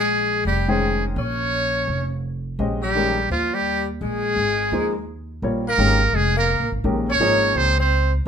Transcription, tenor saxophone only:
0, 0, Header, 1, 2, 480
1, 0, Start_track
1, 0, Tempo, 355240
1, 1574, Time_signature, 4, 2, 24, 8
1, 11176, End_track
2, 0, Start_track
2, 0, Title_t, "Tenor saxophone"
2, 0, Program_c, 0, 66
2, 0, Note_on_c, 0, 56, 63
2, 570, Note_off_c, 0, 56, 0
2, 627, Note_on_c, 0, 55, 59
2, 946, Note_on_c, 0, 56, 62
2, 966, Note_off_c, 0, 55, 0
2, 1416, Note_off_c, 0, 56, 0
2, 1598, Note_on_c, 0, 61, 67
2, 2972, Note_off_c, 0, 61, 0
2, 3807, Note_on_c, 0, 55, 73
2, 4410, Note_off_c, 0, 55, 0
2, 4467, Note_on_c, 0, 53, 67
2, 4778, Note_on_c, 0, 55, 74
2, 4798, Note_off_c, 0, 53, 0
2, 5252, Note_off_c, 0, 55, 0
2, 5426, Note_on_c, 0, 56, 66
2, 6806, Note_off_c, 0, 56, 0
2, 7665, Note_on_c, 0, 58, 77
2, 8297, Note_on_c, 0, 56, 71
2, 8317, Note_off_c, 0, 58, 0
2, 8594, Note_off_c, 0, 56, 0
2, 8602, Note_on_c, 0, 58, 68
2, 9050, Note_off_c, 0, 58, 0
2, 9576, Note_on_c, 0, 61, 77
2, 10208, Note_on_c, 0, 60, 69
2, 10228, Note_off_c, 0, 61, 0
2, 10516, Note_off_c, 0, 60, 0
2, 10524, Note_on_c, 0, 60, 66
2, 10970, Note_off_c, 0, 60, 0
2, 11176, End_track
0, 0, End_of_file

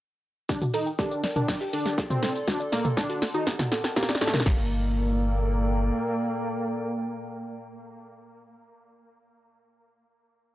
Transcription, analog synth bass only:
0, 0, Header, 1, 2, 480
1, 0, Start_track
1, 0, Key_signature, -2, "minor"
1, 0, Tempo, 495868
1, 478, Time_signature, 4, 2, 24, 8
1, 10209, End_track
2, 0, Start_track
2, 0, Title_t, "Analog synth bass"
2, 0, Program_c, 0, 38
2, 717, Note_on_c, 0, 31, 95
2, 883, Note_off_c, 0, 31, 0
2, 1197, Note_on_c, 0, 31, 93
2, 1363, Note_off_c, 0, 31, 0
2, 1676, Note_on_c, 0, 33, 96
2, 1842, Note_off_c, 0, 33, 0
2, 2157, Note_on_c, 0, 45, 87
2, 2323, Note_off_c, 0, 45, 0
2, 2638, Note_on_c, 0, 38, 100
2, 2803, Note_off_c, 0, 38, 0
2, 3118, Note_on_c, 0, 38, 103
2, 3283, Note_off_c, 0, 38, 0
2, 3597, Note_on_c, 0, 36, 96
2, 3763, Note_off_c, 0, 36, 0
2, 4317, Note_on_c, 0, 31, 102
2, 5719, Note_off_c, 0, 31, 0
2, 10209, End_track
0, 0, End_of_file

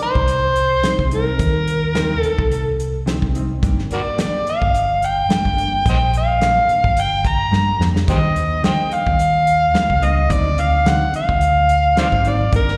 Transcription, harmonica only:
0, 0, Header, 1, 2, 480
1, 0, Start_track
1, 0, Key_signature, -2, "minor"
1, 0, Tempo, 556586
1, 1202, Time_signature, 4, 2, 24, 8
1, 11016, End_track
2, 0, Start_track
2, 0, Title_t, "Harmonica"
2, 0, Program_c, 0, 22
2, 23, Note_on_c, 0, 72, 104
2, 939, Note_off_c, 0, 72, 0
2, 991, Note_on_c, 0, 70, 77
2, 1888, Note_off_c, 0, 70, 0
2, 1888, Note_on_c, 0, 69, 77
2, 2385, Note_off_c, 0, 69, 0
2, 3392, Note_on_c, 0, 66, 52
2, 3392, Note_on_c, 0, 70, 52
2, 3392, Note_on_c, 0, 74, 74
2, 3446, Note_off_c, 0, 70, 0
2, 3457, Note_off_c, 0, 66, 0
2, 3603, Note_off_c, 0, 74, 0
2, 3631, Note_on_c, 0, 74, 76
2, 3843, Note_off_c, 0, 74, 0
2, 3875, Note_on_c, 0, 77, 91
2, 4362, Note_on_c, 0, 79, 101
2, 4375, Note_off_c, 0, 77, 0
2, 5065, Note_off_c, 0, 79, 0
2, 5085, Note_on_c, 0, 72, 65
2, 5085, Note_on_c, 0, 75, 65
2, 5085, Note_on_c, 0, 79, 93
2, 5145, Note_off_c, 0, 75, 0
2, 5154, Note_off_c, 0, 72, 0
2, 5291, Note_off_c, 0, 79, 0
2, 5327, Note_on_c, 0, 77, 98
2, 6039, Note_on_c, 0, 79, 96
2, 6052, Note_off_c, 0, 77, 0
2, 6274, Note_on_c, 0, 82, 86
2, 6286, Note_off_c, 0, 79, 0
2, 6741, Note_off_c, 0, 82, 0
2, 6984, Note_on_c, 0, 67, 65
2, 6984, Note_on_c, 0, 72, 65
2, 6984, Note_on_c, 0, 75, 93
2, 7049, Note_off_c, 0, 67, 0
2, 7055, Note_off_c, 0, 72, 0
2, 7423, Note_off_c, 0, 75, 0
2, 7462, Note_on_c, 0, 72, 65
2, 7462, Note_on_c, 0, 75, 65
2, 7462, Note_on_c, 0, 79, 92
2, 7514, Note_off_c, 0, 75, 0
2, 7525, Note_off_c, 0, 72, 0
2, 7704, Note_on_c, 0, 77, 106
2, 7717, Note_off_c, 0, 79, 0
2, 8658, Note_on_c, 0, 75, 87
2, 8671, Note_off_c, 0, 77, 0
2, 8902, Note_on_c, 0, 74, 99
2, 8915, Note_off_c, 0, 75, 0
2, 9142, Note_on_c, 0, 77, 99
2, 9155, Note_off_c, 0, 74, 0
2, 9381, Note_on_c, 0, 78, 92
2, 9394, Note_off_c, 0, 77, 0
2, 9613, Note_off_c, 0, 78, 0
2, 9624, Note_on_c, 0, 77, 98
2, 10299, Note_off_c, 0, 77, 0
2, 10341, Note_on_c, 0, 72, 69
2, 10341, Note_on_c, 0, 74, 69
2, 10341, Note_on_c, 0, 77, 98
2, 10394, Note_off_c, 0, 72, 0
2, 10407, Note_off_c, 0, 74, 0
2, 10591, Note_on_c, 0, 74, 78
2, 10604, Note_off_c, 0, 77, 0
2, 10817, Note_off_c, 0, 74, 0
2, 10827, Note_on_c, 0, 70, 84
2, 11016, Note_off_c, 0, 70, 0
2, 11016, End_track
0, 0, End_of_file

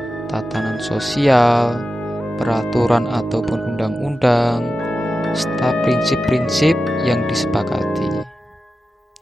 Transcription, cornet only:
0, 0, Header, 1, 2, 480
1, 0, Start_track
1, 0, Tempo, 711744
1, 50, Time_signature, 12, 3, 24, 8
1, 1490, Tempo, 681044
1, 2930, Tempo, 730816
1, 4370, Tempo, 764331
1, 5499, End_track
2, 0, Start_track
2, 0, Title_t, "Cornet"
2, 0, Program_c, 0, 56
2, 52, Note_on_c, 0, 68, 66
2, 521, Note_off_c, 0, 68, 0
2, 525, Note_on_c, 0, 66, 63
2, 766, Note_on_c, 0, 68, 73
2, 776, Note_off_c, 0, 66, 0
2, 1486, Note_on_c, 0, 72, 80
2, 1496, Note_off_c, 0, 68, 0
2, 2687, Note_off_c, 0, 72, 0
2, 2930, Note_on_c, 0, 69, 90
2, 3663, Note_on_c, 0, 75, 115
2, 3673, Note_off_c, 0, 69, 0
2, 4369, Note_on_c, 0, 73, 89
2, 4379, Note_off_c, 0, 75, 0
2, 5077, Note_on_c, 0, 72, 83
2, 5086, Note_off_c, 0, 73, 0
2, 5499, Note_off_c, 0, 72, 0
2, 5499, End_track
0, 0, End_of_file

